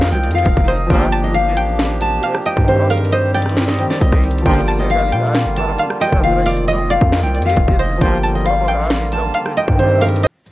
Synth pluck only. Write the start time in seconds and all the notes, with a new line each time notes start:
0.68 C5
1.12 A5
1.57 G5
2.23 F5
2.46 D#5
2.90 F5
3.12 D#5
3.34 G5
4.68 A5
5.12 G5
5.79 F5
6.01 D#5
6.46 F5
6.68 D#5
6.90 D5
7.79 C5
8.23 A5
8.68 G5
9.34 F5
9.57 D#5
10.01 F5
10.24 D#5